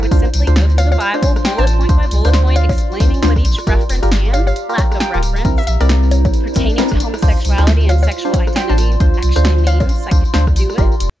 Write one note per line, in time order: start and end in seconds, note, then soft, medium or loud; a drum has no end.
0.00 0.12 E4 medium
0.00 1.24 C5 medium
0.00 0.12 A#5 medium
0.00 cross-stick medium
0.00 tambourine soft
0.11 0.21 D2 loud
0.11 0.28 D4 medium
0.11 4.39 F4 medium
0.11 0.28 F4 medium
0.11 0.28 C5 loud
0.11 kick loud
0.11 closed hi-hat medium
0.11 tambourine soft
0.25 tambourine soft
0.33 0.43 C2 medium
0.33 4.39 C6 medium
0.33 closed hi-hat loud
0.33 tambourine medium
0.40 4.39 D5 medium
0.47 0.96 D2 loud
0.47 0.55 D4 medium
0.47 0.55 F4 medium
0.47 0.55 C5 medium
0.47 cross-stick medium
0.47 closed hi-hat medium
0.47 tambourine soft
0.56 snare loud
0.56 closed hi-hat medium
0.56 tambourine soft
0.69 tambourine soft
0.78 0.87 F5 medium
0.78 closed hi-hat medium
0.78 tambourine medium
0.78 high bongo medium
0.92 0.97 F5 medium
0.92 tambourine soft
0.92 high bongo medium
1.00 closed hi-hat medium
1.00 tambourine soft
1.14 1.55 D4 medium
1.14 1.55 F4 medium
1.14 1.55 C5 loud
1.14 tambourine soft
1.22 kick loud
1.22 closed hi-hat loud
1.22 tambourine medium
1.22 high bongo medium
1.36 cross-stick medium
1.36 tambourine soft
1.45 1.56 G5 medium
1.45 snare loud
1.45 closed hi-hat medium
1.45 tambourine soft
1.58 1.85 A1 medium
1.58 1.66 D4 medium
1.58 1.66 F4 medium
1.58 1.66 C5 medium
1.58 1.75 A5 medium
1.58 tambourine soft
1.67 cross-stick soft
1.67 closed hi-hat medium
1.67 tambourine medium
1.81 tambourine soft
1.89 1.99 D2 loud
1.89 2.06 D4 medium
1.89 2.06 F4 medium
1.89 2.06 C5 medium
1.89 kick loud
1.89 closed hi-hat medium
1.89 tambourine soft
2.03 tambourine soft
2.11 2.21 C2 medium
2.11 closed hi-hat loud
2.11 tambourine medium
2.25 2.74 D2 loud
2.25 2.98 D4 medium
2.25 2.98 F4 medium
2.25 2.98 C5 loud
2.25 cross-stick medium
2.25 closed hi-hat medium
2.25 tambourine soft
2.33 snare loud
2.33 closed hi-hat medium
2.33 tambourine soft
2.47 tambourine soft
2.56 3.00 F5 loud
2.56 closed hi-hat medium
2.56 tambourine medium
2.56 high bongo medium
2.69 kick loud
2.69 closed hi-hat soft
2.69 tambourine soft
2.69 high bongo medium
2.78 closed hi-hat medium
2.78 tambourine soft
2.92 tambourine soft
3.00 3.10 D2 loud
3.00 3.12 D4 medium
3.00 3.12 F4 medium
3.00 3.12 C5 medium
3.00 kick loud
3.00 closed hi-hat loud
3.00 tambourine medium
3.14 tambourine soft
3.23 3.46 D2 medium
3.23 3.34 D4 medium
3.23 3.34 F4 medium
3.23 3.34 C5 loud
3.23 snare loud
3.23 closed hi-hat medium
3.23 tambourine soft
3.36 kick medium
3.36 cross-stick soft
3.36 tambourine soft
3.45 3.54 A1 medium
3.45 closed hi-hat loud
3.45 tambourine medium
3.58 cross-stick medium
3.58 tambourine soft
3.67 3.77 G1 loud
3.67 3.84 F4 medium
3.67 3.84 G4 medium
3.67 6.17 G4 medium
3.67 3.84 A#4 loud
3.67 kick loud
3.67 closed hi-hat medium
3.67 tambourine soft
3.81 tambourine soft
3.85 5.45 F5 medium
3.89 3.99 F1 medium
3.89 closed hi-hat loud
3.89 tambourine medium
4.03 4.52 G1 loud
4.03 4.10 F4 medium
4.03 4.10 G4 medium
4.03 4.10 A#4 medium
4.03 cross-stick medium
4.03 closed hi-hat medium
4.03 tambourine soft
4.12 snare loud
4.12 closed hi-hat medium
4.12 tambourine soft
4.25 tambourine soft
4.33 4.42 F5 medium
4.33 7.23 A#5 medium
4.33 closed hi-hat medium
4.33 tambourine medium
4.33 high bongo medium
4.47 4.53 F5 medium
4.47 tambourine soft
4.47 high bongo medium
4.56 closed hi-hat medium
4.56 tambourine soft
4.69 5.11 F4 medium
4.69 5.11 G4 medium
4.69 5.11 A#4 loud
4.69 tambourine soft
4.78 kick loud
4.78 closed hi-hat loud
4.78 tambourine medium
4.78 high bongo medium
4.92 cross-stick medium
4.92 tambourine soft
5.00 5.11 G5 medium
5.00 snare loud
5.00 closed hi-hat medium
5.00 tambourine soft
5.14 5.41 D1 medium
5.14 5.21 F4 medium
5.14 5.22 G4 medium
5.14 5.22 A#4 medium
5.14 tambourine soft
5.23 cross-stick soft
5.23 closed hi-hat loud
5.23 tambourine medium
5.36 tambourine soft
5.45 5.54 C2 loud
5.45 5.62 C4 medium
5.45 5.62 E4 medium
5.45 7.23 E4 medium
5.45 5.62 A#4 medium
5.45 kick loud
5.45 closed hi-hat medium
5.45 tambourine soft
5.58 5.64 E5 medium
5.58 tambourine soft
5.67 5.77 A#1 medium
5.67 8.33 C5 medium
5.67 5.76 E5 medium
5.67 closed hi-hat loud
5.67 tambourine medium
5.80 6.30 C2 loud
5.80 6.54 C4 medium
5.80 6.54 E4 medium
5.80 6.54 A#4 medium
5.80 6.25 D5 medium
5.80 cross-stick medium
5.80 closed hi-hat medium
5.80 tambourine soft
5.89 snare loud
5.89 closed hi-hat medium
5.89 tambourine soft
6.03 tambourine soft
6.11 closed hi-hat loud
6.11 tambourine medium
6.11 high bongo medium
6.25 kick loud
6.25 closed hi-hat soft
6.25 tambourine soft
6.25 high bongo medium
6.34 closed hi-hat medium
6.34 tambourine soft
6.34 swell medium
6.47 tambourine soft
6.56 6.66 C2 loud
6.56 6.68 C4 medium
6.56 6.68 E4 medium
6.56 6.68 A#4 medium
6.56 kick loud
6.56 closed hi-hat loud
6.56 tambourine medium
6.69 tambourine soft
6.78 6.90 C4 loud
6.78 6.90 E4 medium
6.78 6.90 A#4 loud
6.78 cross-stick medium
6.78 snare loud
6.78 closed hi-hat medium
6.78 tambourine soft
6.91 6.98 G1 medium
6.91 kick medium
6.91 cross-stick medium
6.91 tambourine soft
7.00 closed hi-hat loud
7.00 tambourine medium
7.14 cross-stick medium
7.14 tambourine soft
7.22 7.32 D2 loud
7.22 7.40 D4 medium
7.22 7.40 F4 medium
7.22 11.10 F4 medium
7.22 7.40 C5 loud
7.22 kick loud
7.22 closed hi-hat medium
7.22 crash medium
7.22 tambourine soft
7.36 11.10 C6 medium
7.36 tambourine soft
7.45 7.54 C2 medium
7.45 closed hi-hat loud
7.45 tambourine medium
7.53 11.10 D5 medium
7.58 8.07 D2 loud
7.58 7.66 D4 medium
7.58 7.66 F4 medium
7.58 7.66 C5 medium
7.58 cross-stick medium
7.58 closed hi-hat medium
7.58 tambourine soft
7.67 snare loud
7.67 closed hi-hat medium
7.67 tambourine soft
7.81 tambourine soft
7.89 7.98 F5 medium
7.89 closed hi-hat medium
7.89 tambourine medium
7.89 high bongo medium
8.03 8.08 F5 medium
8.03 tambourine soft
8.03 high bongo medium
8.12 closed hi-hat medium
8.12 tambourine soft
8.25 8.66 D4 medium
8.25 8.66 F4 medium
8.25 8.66 C5 medium
8.25 tambourine soft
8.34 kick loud
8.34 closed hi-hat loud
8.34 tambourine medium
8.34 high bongo medium
8.47 cross-stick medium
8.47 tambourine soft
8.56 8.67 G5 loud
8.56 snare loud
8.56 closed hi-hat medium
8.56 tambourine soft
8.69 8.96 A1 medium
8.69 8.77 D4 medium
8.69 8.77 F4 medium
8.69 8.77 C5 medium
8.69 8.86 A5 medium
8.69 tambourine soft
8.78 cross-stick soft
8.78 closed hi-hat loud
8.78 tambourine medium
8.92 tambourine soft
9.00 9.10 D2 loud
9.00 9.17 D4 medium
9.00 9.17 F4 medium
9.00 9.17 C5 medium
9.00 kick loud
9.00 closed hi-hat medium
9.00 tambourine soft
9.14 tambourine soft
9.23 9.32 C2 medium
9.23 closed hi-hat loud
9.23 tambourine medium
9.36 9.85 D2 loud
9.36 10.09 D4 medium
9.36 10.09 F4 medium
9.36 10.09 C5 medium
9.36 cross-stick medium
9.36 closed hi-hat medium
9.36 tambourine soft
9.45 snare loud
9.45 closed hi-hat medium
9.45 tambourine soft
9.58 tambourine soft
9.67 10.11 F5 loud
9.67 closed hi-hat loud
9.67 tambourine medium
9.67 high bongo medium
9.80 kick loud
9.80 closed hi-hat soft
9.80 tambourine soft
9.80 high bongo medium
9.89 closed hi-hat medium
9.89 tambourine soft
10.03 tambourine soft
10.11 10.21 D2 loud
10.11 10.23 D4 medium
10.11 10.23 F4 medium
10.11 10.23 C5 medium
10.11 kick loud
10.11 closed hi-hat loud
10.11 tambourine medium
10.25 tambourine soft
10.34 10.58 D2 medium
10.34 10.46 D4 medium
10.34 10.46 F4 medium
10.34 10.46 C5 loud
10.34 snare loud
10.34 closed hi-hat medium
10.34 tambourine soft
10.47 kick medium
10.47 cross-stick medium
10.47 tambourine soft
10.56 10.66 A1 loud
10.56 closed hi-hat loud
10.56 tambourine medium
10.70 cross-stick medium
10.70 tambourine soft
10.78 10.88 G1 loud
10.78 10.95 F4 medium
10.78 10.95 G4 medium
10.78 11.10 G4 medium
10.78 10.95 A#4 loud
10.78 kick loud
10.78 closed hi-hat medium
10.78 tambourine soft
10.92 tambourine soft
11.00 11.10 F1 medium
11.00 11.10 F5 medium
11.00 closed hi-hat loud
11.00 tambourine medium